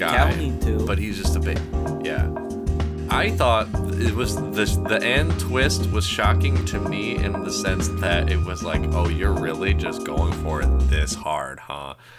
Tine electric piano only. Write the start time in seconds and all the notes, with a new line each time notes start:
Already playing: A#3 C#4 F4 G4
0.17 A#3 C#4 F4 G4
0.62 A#3 C#4 F4 G4
1.24 A#3 C#4 F4 G4
1.73 A#3 C#4 F4 G4
2.18 A#3 C#4 F4 G4
2.67 A#3 C#4 F4 G4
3.12 A#3 C#4 F4 G4
3.74 G#3 C4 D#4 G4
4.22 G#3 C4 D#4 G4
4.67 G#3 C4 D#4 G4
5.16 G#3 C4 D#4 G4
5.61 G#3 C4 D#4 G4
6.23 G#3 C4 D#4 G4
6.72 G#3 C4 D#4 G4
7.16 G#3 C4 D#4 G4
7.65 G#3 C4 D#4 G4
8.10 A#3 C#4 F4 G4
8.73 A#3 C#4 F4 G4
9.22 A#3 C#4 F4 G4
9.67 A#3 C#4 F4 G4
10.16 A#3 C#4 F4 G4
10.61 A#3 C#4 F4 G4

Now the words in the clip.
guy, tell me to. But he's just a baby. Yeah. I thought it was the the end twist was shocking to me in the sense that it was like, oh, you're really just going for it this hard, huh?